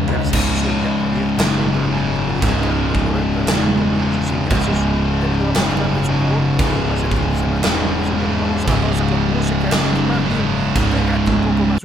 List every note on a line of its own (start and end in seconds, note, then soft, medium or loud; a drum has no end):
0.00 0.33 E1 medium
0.00 0.30 C#2 medium
0.00 0.31 G#2 medium
0.00 0.32 C#3 medium
0.00 0.32 C#3 loud
0.08 floor tom medium
0.33 1.34 C#1 loud
0.33 1.38 C#2 loud
0.33 1.38 G#2 loud
0.33 1.39 C#3 loud
0.33 kick loud
0.33 crash loud
0.33 crash medium
1.38 2.39 F#1 loud
1.38 1.91 C#2 medium
1.38 1.90 G#2 loud
1.38 1.91 C#3 medium
1.38 snare loud
1.38 crash medium
1.91 2.42 C#2 medium
1.91 2.42 G#2 medium
1.91 2.43 C#3 loud
2.42 3.43 C#1 loud
2.42 3.48 C#2 loud
2.42 3.47 G#2 medium
2.42 3.48 C#3 loud
2.42 kick loud
2.42 crash medium
2.95 kick medium
3.46 4.47 E1 loud
3.46 3.99 C#2 medium
3.46 3.99 G#2 medium
3.46 4.00 C#3 medium
3.46 snare loud
3.46 crash medium
3.99 4.51 C#2 medium
3.99 4.51 G#2 loud
3.99 4.52 C#3 loud
4.50 5.52 C#1 loud
4.50 5.57 C#2 loud
4.50 5.56 G#2 medium
4.50 5.58 C#3 loud
4.50 kick loud
4.50 crash medium
5.55 6.56 F#1 medium
5.55 6.08 C#2 loud
5.55 6.08 G#2 medium
5.55 6.10 C#3 loud
5.55 snare loud
5.55 crash medium
6.09 6.60 C#2 medium
6.09 6.60 G#2 medium
6.09 6.60 C#3 loud
6.59 7.60 C#1 loud
6.59 7.65 C#2 loud
6.59 7.64 G#2 medium
6.59 7.65 C#3 medium
6.59 kick loud
6.59 crash medium
7.11 kick medium
7.63 8.64 E1 loud
7.63 8.17 C#2 medium
7.63 8.16 G#2 medium
7.63 8.17 C#3 medium
7.63 snare loud
7.63 crash medium
8.17 8.69 C#2 loud
8.17 8.69 G#2 medium
8.17 8.70 C#3 loud
8.67 9.68 C#1 loud
8.67 9.72 C#2 medium
8.67 9.71 G#2 loud
8.67 9.73 C#3 loud
8.67 kick loud
8.67 crash medium
9.71 10.72 F#1 loud
9.71 10.24 C#2 medium
9.71 10.23 G#2 loud
9.71 10.24 C#3 loud
9.71 snare loud
9.71 crash medium
10.24 10.76 C#2 medium
10.24 10.76 G#2 medium
10.24 10.77 C#3 loud
10.76 11.76 C#1 loud
10.76 11.78 C#2 medium
10.76 11.78 G#2 medium
10.76 11.78 C#3 medium
10.76 kick loud
10.76 crash medium
11.27 kick medium